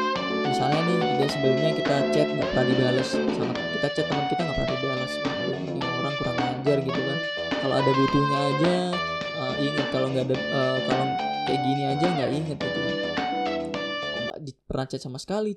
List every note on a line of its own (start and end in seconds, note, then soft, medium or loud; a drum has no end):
0.00 0.12 C5 loud
0.00 closed hi-hat soft
0.15 0.39 F#2 loud
0.15 0.45 D5 loud
0.15 kick loud
0.15 closed hi-hat loud
0.30 0.62 A3 medium
0.30 0.62 D4 medium
0.30 0.62 F#4 medium
0.30 0.62 A4 medium
0.30 closed hi-hat soft
0.44 0.67 C2 loud
0.44 0.71 F#5 loud
0.44 closed hi-hat medium
0.58 closed hi-hat medium
0.72 1.02 D5 medium
0.72 kick loud
0.72 snare loud
0.72 clap medium
0.72 closed hi-hat loud
0.86 1.19 A3 medium
0.86 1.19 D4 medium
0.86 1.19 F#4 medium
0.86 1.19 B4 loud
1.01 1.24 D#2 loud
1.01 1.22 F#5 loud
1.01 open hi-hat medium
1.15 closed hi-hat medium
1.23 1.29 D#5 medium
1.29 1.52 D2 loud
1.29 2.46 E5 loud
1.29 kick loud
1.29 closed hi-hat medium
1.43 1.75 A3 medium
1.43 1.75 D4 medium
1.43 1.76 F#4 medium
1.43 1.76 C5 loud
1.43 closed hi-hat soft
1.57 closed hi-hat loud
1.71 1.83 D2 loud
1.71 closed hi-hat medium
1.86 2.09 E2 medium
1.86 kick loud
1.86 snare loud
1.86 clap loud
1.86 closed hi-hat medium
1.99 2.32 A3 loud
1.99 2.32 D4 medium
1.99 2.32 F#4 medium
1.99 2.32 C5 loud
2.14 closed hi-hat medium
2.28 closed hi-hat medium
2.42 2.54 F#2 loud
2.42 3.01 D5 medium
2.42 kick loud
2.42 snare medium
2.56 2.88 A3 medium
2.56 2.88 D4 medium
2.56 2.89 F#4 medium
2.56 2.89 C5 loud
2.70 2.82 C2 medium
2.70 snare medium
2.84 2.96 D2 medium
2.99 3.23 C5 medium
2.99 kick medium
2.99 snare medium
3.13 3.24 D2 medium
3.13 3.45 A3 medium
3.13 3.45 D4 medium
3.13 3.45 F#4 medium
3.13 3.45 A4 loud
3.13 snare medium
3.27 3.39 E2 loud
3.27 snare loud
3.41 3.53 F2 loud
3.41 snare loud
3.55 3.78 E2 loud
3.55 4.08 D5 medium
3.55 kick loud
3.55 closed hi-hat medium
3.84 closed hi-hat medium
3.97 4.09 E2 medium
3.97 closed hi-hat soft
4.12 4.40 F#5 loud
4.12 kick loud
4.12 snare loud
4.12 clap medium
4.12 closed hi-hat medium
4.26 closed hi-hat soft
4.40 4.63 E2 medium
4.40 4.69 E5 medium
4.40 closed hi-hat medium
4.55 closed hi-hat soft
4.68 5.49 D5 medium
4.68 kick loud
4.68 closed hi-hat medium
4.97 5.20 D2 medium
4.97 closed hi-hat medium
5.11 closed hi-hat medium
5.25 kick loud
5.25 snare loud
5.25 clap medium
5.25 closed hi-hat loud
5.39 5.51 B1 loud
5.53 5.65 F#2 medium
5.53 open hi-hat medium
5.67 5.79 F2 loud
5.67 closed hi-hat medium
5.82 6.05 E2 loud
5.82 6.40 D5 medium
5.82 kick loud
5.82 closed hi-hat loud
6.10 closed hi-hat medium
6.24 6.40 E2 medium
6.24 closed hi-hat medium
6.38 6.62 D2 loud
6.38 6.46 F#5 loud
6.38 kick loud
6.38 snare loud
6.38 clap medium
6.38 closed hi-hat medium
6.66 6.96 E2 medium
6.66 6.72 E5 loud
6.66 closed hi-hat medium
6.81 closed hi-hat soft
6.89 6.94 C#5 medium
6.95 7.18 E3 loud
6.95 7.79 D5 medium
6.95 kick loud
6.95 closed hi-hat medium
7.23 closed hi-hat medium
7.37 7.49 E2 medium
7.37 closed hi-hat medium
7.51 kick medium
7.51 snare loud
7.51 clap medium
7.51 closed hi-hat medium
7.80 8.03 D#2 loud
7.80 7.94 B4 medium
7.80 open hi-hat medium
7.94 8.64 C5 medium
7.94 closed hi-hat medium
8.08 8.31 D2 medium
8.08 kick loud
8.08 closed hi-hat loud
8.23 closed hi-hat soft
8.36 closed hi-hat medium
8.50 8.62 D2 medium
8.50 closed hi-hat medium
8.65 8.72 E5 medium
8.65 kick loud
8.65 snare loud
8.65 clap loud
8.65 closed hi-hat medium
8.79 closed hi-hat soft
8.93 9.16 E2 medium
8.93 10.02 D5 medium
8.93 closed hi-hat medium
9.07 closed hi-hat soft
9.21 kick loud
9.21 closed hi-hat loud
9.49 9.73 D2 medium
9.49 closed hi-hat medium
9.64 closed hi-hat soft
9.78 kick medium
9.78 snare loud
9.78 clap medium
9.78 closed hi-hat loud
9.92 10.04 C2 loud
10.06 10.18 E2 loud
10.06 open hi-hat medium
10.20 10.32 D#2 medium
10.20 closed hi-hat medium
10.34 10.58 D2 loud
10.34 10.88 D5 medium
10.34 kick loud
10.34 closed hi-hat medium
10.63 closed hi-hat medium
10.77 10.93 D2 medium
10.77 closed hi-hat medium
10.91 11.14 C2 medium
10.91 11.17 F#5 medium
10.91 kick loud
10.91 snare loud
10.91 clap medium
10.91 closed hi-hat medium
11.19 11.49 D2 medium
11.19 11.47 G5 loud
11.19 closed hi-hat medium
11.33 closed hi-hat soft
11.47 11.71 D3 loud
11.47 12.28 F#5 medium
11.47 kick loud
11.47 closed hi-hat medium
11.76 closed hi-hat medium
11.90 12.02 E2 medium
11.90 closed hi-hat soft
12.04 kick loud
12.04 snare loud
12.04 clap medium
12.04 closed hi-hat loud
12.32 12.56 F2 loud
12.32 open hi-hat medium
12.46 closed hi-hat medium
12.61 12.84 E2 loud
12.61 12.69 G3 medium
12.61 12.69 D4 medium
12.61 12.69 E4 medium
12.61 12.69 B4 medium
12.61 13.19 D5 medium
12.61 kick loud
12.61 closed hi-hat medium
12.75 13.07 G3 medium
12.75 13.07 D4 medium
12.75 13.07 E4 medium
12.75 13.08 B4 medium
12.89 closed hi-hat medium
13.03 13.15 E2 loud
13.03 closed hi-hat medium
13.17 13.47 F#5 loud
13.17 kick loud
13.17 snare loud
13.17 clap medium
13.17 closed hi-hat medium
13.32 13.88 G3 medium
13.32 13.88 D4 medium
13.32 13.88 E4 medium
13.32 13.89 B4 medium
13.46 13.69 E2 medium
13.46 13.53 E5 medium
13.46 closed hi-hat medium
13.60 closed hi-hat soft
13.74 14.30 D5 medium
13.74 kick loud
13.74 closed hi-hat medium
14.02 14.26 D2 medium
14.02 closed hi-hat medium
14.16 closed hi-hat medium